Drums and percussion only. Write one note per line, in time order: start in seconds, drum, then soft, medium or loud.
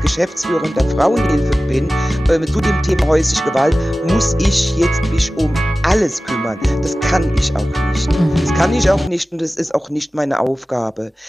0.07 kick loud
0.07 cross-stick loud
0.07 closed hi-hat medium
0.07 high conga soft
0.27 closed hi-hat soft
0.43 closed hi-hat medium
0.43 high conga medium
0.64 cross-stick medium
0.64 high conga medium
0.80 kick loud
0.80 closed hi-hat loud
0.80 low conga medium
1.01 closed hi-hat medium
1.16 closed hi-hat medium
1.16 low conga medium
1.37 closed hi-hat soft
1.52 kick loud
1.52 cross-stick loud
1.52 closed hi-hat medium
1.73 closed hi-hat medium
1.90 closed hi-hat medium
2.10 cross-stick medium
2.10 high conga medium
2.26 kick loud
2.26 closed hi-hat medium
2.26 high conga soft
2.26 low conga medium
2.47 closed hi-hat medium
2.62 closed hi-hat medium
2.62 low conga medium
2.99 kick loud
2.99 cross-stick loud
2.99 closed hi-hat medium
2.99 high conga soft
3.20 closed hi-hat soft
3.35 closed hi-hat medium
3.35 high conga medium
3.56 cross-stick medium
3.56 high conga medium
3.72 kick loud
3.72 closed hi-hat loud
3.72 low conga medium
3.93 closed hi-hat medium
4.09 closed hi-hat medium
4.09 low conga medium
4.45 kick loud
4.45 cross-stick loud
4.45 closed hi-hat medium
4.66 closed hi-hat soft
4.82 closed hi-hat medium
5.03 cross-stick medium
5.03 high conga medium
5.18 kick medium
5.18 closed hi-hat medium
5.18 high conga soft
5.18 low conga medium
5.39 closed hi-hat medium
5.54 closed hi-hat medium
5.54 low conga medium
5.76 closed hi-hat soft
5.91 kick loud
5.91 cross-stick loud
5.91 closed hi-hat medium
5.91 high conga soft
6.12 closed hi-hat soft
6.28 closed hi-hat medium
6.28 high conga medium
6.49 high conga soft
6.65 kick loud
6.65 closed hi-hat loud
6.65 low conga medium
6.86 closed hi-hat medium
7.02 closed hi-hat medium
7.22 closed hi-hat soft
7.37 kick loud
7.37 cross-stick medium
7.37 closed hi-hat medium
7.59 closed hi-hat medium
7.75 closed hi-hat medium
7.95 cross-stick medium
7.95 high conga medium
8.11 kick medium
8.11 snare medium
8.11 high conga soft
8.11 low conga medium
8.36 snare medium
8.47 high conga soft
8.47 low conga medium
8.60 snare medium
8.84 kick loud
8.84 snare medium
8.84 high conga soft
8.96 snare medium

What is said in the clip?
Geschäftsführerin der Frauenhilfe bin, äh, zu dem Thema häusliche Gewalt, muss ich jetzt mich um alles kümmern. Das kann ich auch nicht. Mhm. Das kann ich auch nicht und das ist auch nicht meine Aufgabe.